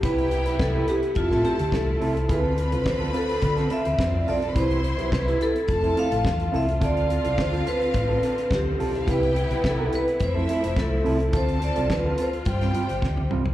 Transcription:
0.03 C2 C3 B3 E4 G4 B4 G5, kick, closed hi-hat
0.18 closed hi-hat
0.31 muted clean electric guitar stroke, closed hi-hat
0.46 B1 E4 G4 B4, closed hi-hat
0.59 C2 A4, kick, snare
0.74 E4 G4 B4
0.87 E4 G4 B4, closed hi-hat
1.02 muted clean electric guitar stroke, closed hi-hat
1.15 F1 A3 E4 F4 A4 A5, muted clean electric guitar stroke, kick, closed hi-hat
1.30 A1 C4 E4 A4, snare
1.44 C4 E4 G4 A4, closed hi-hat
1.59 D2, muted clean electric guitar stroke, closed hi-hat
1.72 C2 A4, muted clean electric guitar stroke, kick, snare
1.87 muted clean electric guitar stroke
2.00 C2 C4 E4 A4, open hi-hat
2.15 muted clean electric guitar stroke, closed hi-hat
2.28 D2 D3 B3 C4 E4 G#4 B4 B5, kick, closed hi-hat
2.39 C4 F4 A4
2.57 muted clean electric guitar stroke, closed hi-hat
2.72 C2 C4 F4 A4, closed hi-hat
2.86 D2 C5, muted clean electric guitar stroke, kick, snare
3.00 C4 F4 A4
3.13 C4 F4 A4, closed hi-hat
3.29 muted clean electric guitar stroke, closed hi-hat
3.42 D3, muted clean electric guitar stroke, kick, closed hi-hat
3.56 C4 F4 A4, snare, closed hi-hat
3.70 C4 F4 A4 E5, closed hi-hat
3.85 D2, muted clean electric guitar stroke, closed hi-hat
3.99 F2, muted clean electric guitar stroke, kick, snare
4.06 C4 C5
4.14 D4 D5, muted clean electric guitar stroke
4.21 E4 E5
4.26 B1 C4 F4 A4 D5 F5, open hi-hat
4.34 G4 G5
4.41 A4 A5, muted clean electric guitar stroke, closed hi-hat
4.48 B4 B5
4.55 C2 B2 C3 E4 G4 B4 C5 C6, kick, closed hi-hat
4.71 closed hi-hat
4.83 muted clean electric guitar stroke, closed hi-hat
4.98 B1 E4 G4 B4, closed hi-hat
5.12 C2 B4, kick, snare
5.26 E4 G4 B4, closed hi-hat
5.40 E4 G4 A4 B4, closed hi-hat
5.55 muted clean electric guitar stroke, closed hi-hat
5.68 F1 F3 A3 F4 A4 A5, muted clean electric guitar stroke, kick, closed hi-hat
5.83 C4 E4 A4, closed hi-hat
5.96 C4 E4 A4 F5, closed hi-hat
6.11 A1, muted clean electric guitar stroke, closed hi-hat
6.24 E2, muted clean electric guitar stroke, kick, snare
6.39 muted clean electric guitar stroke, closed hi-hat
6.52 C2 C4 E4 A4 E5, open hi-hat
6.68 muted clean electric guitar stroke, closed hi-hat
6.80 D2 D3 C4 F4 A4 F5, kick, closed hi-hat
6.84 D5
6.97 closed hi-hat
7.09 muted clean electric guitar stroke, closed hi-hat
7.24 C2 C4 F4 A4, closed hi-hat
7.37 D2 C5, muted clean electric guitar stroke, kick, snare
7.52 C4 F4 A4, closed hi-hat
7.65 C4 F4 A4 B4, closed hi-hat
7.80 muted clean electric guitar stroke, closed hi-hat
7.94 A1, muted clean electric guitar stroke, kick, closed hi-hat
8.09 C4 F4 A4
8.22 C4 F4 A4, closed hi-hat
8.38 muted clean electric guitar stroke, closed hi-hat
8.51 D2 G4, muted clean electric guitar stroke, kick, snare
8.66 A3 A4, muted clean electric guitar stroke
8.73 B3 B4
8.78 B1 C4 F4 A4 C5, open hi-hat
8.87 D4 D5
8.94 E4 E5, muted clean electric guitar stroke, closed hi-hat
9.01 F4 F5
9.07 C2 C3 B3 E4 G4 B4 G5, kick, closed hi-hat
9.11 B4
9.23 closed hi-hat
9.36 muted clean electric guitar stroke, closed hi-hat
9.50 B1 E4 G4 B4, closed hi-hat
9.64 C2 A4, kick, snare
9.79 E4 G4 B4
9.92 E4 G4 B4, closed hi-hat
10.07 muted clean electric guitar stroke, closed hi-hat
10.20 F2 F3 A3 E4 E5, muted clean electric guitar stroke, kick, closed hi-hat
10.24 C5
10.35 C4 E4 A4
10.48 C4 E4 A4, closed hi-hat
10.63 F1, muted clean electric guitar stroke, closed hi-hat
10.76 C2 A4, muted clean electric guitar stroke, kick, snare
10.91 muted clean electric guitar stroke
11.04 C2 C4 E4 A4, open hi-hat
11.20 muted clean electric guitar stroke, closed hi-hat
11.32 D2 D3 C4 F4 A4 A5, kick, closed hi-hat
11.37 C5
11.48 closed hi-hat
11.61 D5, muted clean electric guitar stroke, closed hi-hat
11.76 C2 C4 F4 A4, closed hi-hat
11.90 D2 B4, kick, snare
12.04 C4 F4 A4
12.18 C4 F4 A4 C5, closed hi-hat
12.32 muted clean electric guitar stroke, closed hi-hat
12.45 G2 C3 G3 G4 G5, muted clean electric guitar stroke, kick, closed hi-hat
12.61 G3 C4 F4, snare, closed hi-hat
12.74 G3 C4 F4, closed hi-hat
12.89 G1, closed hi-hat
13.02 D2, muted clean electric guitar stroke, kick, snare
13.17 muted clean electric guitar stroke, high tom
13.30 C2 G3 C4 F4, mid tom
13.46 muted clean electric guitar stroke, floor tom

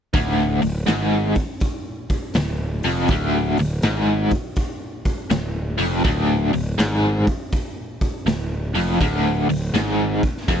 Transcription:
0.14 D1 D2, kick, open hi-hat
0.62 D1 D2, open hi-hat
0.87 G#1 G#2, snare, open hi-hat
1.35 kick, open hi-hat
1.60 kick, open hi-hat
2.10 kick, open hi-hat
2.34 D1 D2, snare, open hi-hat
2.83 F1 F2, open hi-hat
3.08 D1 D2, kick, open hi-hat
3.57 D1 D2, open hi-hat
3.82 G#1 G#2, snare, open hi-hat
4.31 kick, open hi-hat
4.56 kick, open hi-hat
5.05 kick, open hi-hat
5.30 D1 D2, snare, open hi-hat
5.78 F1 F2, open hi-hat
6.04 D1 D2, kick, open hi-hat
6.53 D1 D2, open hi-hat
6.77 G#1 G#2, snare, open hi-hat
7.27 kick, open hi-hat
7.52 kick, open hi-hat
8.01 kick, open hi-hat
8.26 D1 D2, snare, open hi-hat
8.74 F1 F2, open hi-hat
9.00 D1 D2, kick, open hi-hat
9.49 D1 D2, open hi-hat
9.74 G#1 G#2, snare, open hi-hat
10.23 kick, open hi-hat
10.37 snare
10.48 F1 F2, kick, open hi-hat

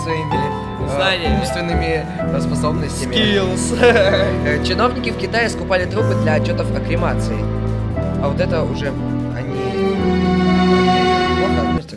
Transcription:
Already playing: D2 A2 D3 G3 C4 A4 B5 C6
0.09 B5
0.31 D2 G3 C4 A4 A5
0.78 D2 G3 C4 A4
1.24 D2 G3 C4 A4 G5
1.49 E5
1.71 D2 G3 C4 A4 F#5
2.01 E3
2.06 F#3
2.11 B3
2.15 E2 E4 E5
2.20 E1 E2 F#3 B3
3.15 B2
4.08 F#3 B3 E4 D5
5.79 A2
5.83 G3
5.88 C4
5.92 E4
5.96 A1 A2 G3 C4 E4 C5
6.98 C4 E4
7.78 E2
7.82 G3
7.91 D4
7.96 E1 E2 G3 D4 E4 E5
8.99 B3 D4
9.47 G3 A3 G4 G5
9.96 E2 F#3 F#4 F#5
10.00 F#4
10.21 B2 F#4
10.45 F#3 E4
10.70 E4 F#4
10.94 F#3 F#4
11.18 E4 F#4
11.42 E4 E5
11.65 F#4 F#5

